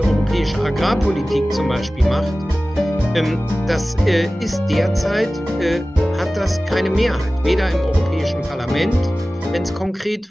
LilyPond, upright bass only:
\new Staff \with { instrumentName = "Upright bass" } { \clef bass \time 4/4 \key ees \major \tempo 4 = 121 aes,,4 aes,,4 ees,2 | ees,4 ees,4 bes,,2 | g,4 g,4 d,2 | f,4 f,4 c,2 |
f,4 f,4 f,2 | }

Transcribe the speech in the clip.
europäische Agrarpolitik zum Beispiel macht, ähm, das äh, ist derzeit, äh, hat das keine Mehrheit, weder im Europäischen Parlament wenn es konkret